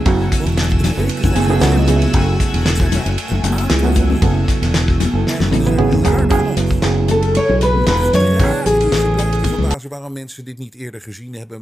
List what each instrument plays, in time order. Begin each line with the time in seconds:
Already playing: ambient pad A3 F#4 G#5 E6
0.05 fingered electric bass F#1, reed electric piano C#3 F#3 B3 E4 F#4, kick, ride
0.32 kick, hi-hat pedal, ride
0.46 fingered electric bass E1, ride
0.57 snare, ride
0.72 kick
0.84 snare, hi-hat pedal, ride, low conga
0.97 fingered electric bass F#1, reed electric piano C#3 F#3 B3 E4 B4
1.09 ride
1.23 fingered electric bass F#1, kick, low conga
1.35 fingered electric bass F#1, reed electric piano C#3 F#3 B3 E4 G#4 G#5, hi-hat pedal, ride, high conga
1.44 reed electric piano G#5
1.49 reed electric piano C#3 F#3 B3 E4 G#4
1.61 fingered electric bass C#2, reed electric piano C#3 F#3 B3 E4 A4 F#5, snare, ride
1.76 reed electric piano D#5, high conga
1.87 reed electric piano C#3 F#3 B3 E4 G#4, hi-hat pedal, ride, low conga
1.96 reed electric piano E5
2.02 ride, high conga
2.13 fingered electric bass F#1, kick, ride
2.40 kick, snare, hi-hat pedal, ride
2.54 fingered electric bass E1, ride
2.66 snare, ride
2.80 kick, snare
2.92 hi-hat pedal, ride, low conga
3.06 fingered electric bass F#1, ride
3.18 ride
3.31 fingered electric bass F#1, low conga
3.43 fingered electric bass F#1, hi-hat pedal, ride, high conga
3.58 ride
3.69 fingered electric bass C#2, reed electric piano C#3 F#3 B3 E4 G#4, snare, ride
3.83 reed electric piano C#3 F#3 B3 E4 F#4, high conga
3.96 kick, hi-hat pedal, ride
4.10 high conga
4.22 fingered electric bass F#1, reed electric piano C#3 F#3 B3 E4 A4, kick, ride
4.48 kick, snare, hi-hat pedal, ride
4.62 fingered electric bass E1, snare, ride
4.74 snare, ride
4.88 kick, snare
5.00 snare, hi-hat pedal, ride, high conga, low conga
5.13 fingered electric bass F#1, reed electric piano C#3 F#3 B3 E4 A4
5.27 snare
5.40 fingered electric bass F#1, snare, low conga
5.51 fingered electric bass A1, reed electric piano C#3 F#3 B3 E4 B4, hi-hat pedal, high tom, high conga
5.65 reed electric piano C#3 F#3 B3 E4 B4, high tom
5.78 fingered electric bass G#1, reed electric piano C#3 F#3 B3 E4 G#4, mid tom
5.92 mid tom, high conga
6.04 fingered electric bass F#1, reed electric piano C#3 F#3 B3 E4 G#4, floor tom, hi-hat pedal, low conga
6.19 floor tom, high conga
6.30 fingered electric bass F#1, reed electric piano C#3 F#3 B3 E4 G#4, kick, ride
6.45 muted fingered electric bass stroke
6.57 fingered electric bass F#1, reed electric piano C#3 F#3 B3 E4 B4, snare, hi-hat pedal, ride
6.71 kick
6.82 fingered electric bass F#1, reed electric piano C#3 F#3 B3 E4 G#4, snare, ride
7.08 flute A4, nylon-string guitar A4, hi-hat pedal, ride, low conga
7.22 ride
7.35 flute C#5, nylon-string guitar C#5, ride, high conga
7.49 fingered electric bass B1, reed electric piano C#3 F#3 B3 E4 G#4, low conga
7.61 flute B4, nylon-string guitar B4, snare, hi-hat pedal, ride
7.75 high conga
7.87 fingered electric bass E1, nylon-string guitar B4, flute B4, snare, ride
8.13 fingered electric bass F#2, nylon-string guitar C#5, flute C#5, hi-hat pedal, ride, low conga
8.39 fingered electric bass A1, reed electric piano C#3 F#3 B3 E4 G#4, kick, ride
8.53 muted fingered electric bass stroke
8.66 fingered electric bass A1, nylon-string guitar G#4, flute G#4, hi-hat pedal, ride
8.81 ride
8.92 fingered electric bass A1, snare, ride
9.18 hi-hat pedal, ride
9.32 ride
9.44 kick, ride, high conga
9.58 fingered electric bass C#2, high conga, low conga
9.70 reed electric piano A5, hi-hat pedal, ride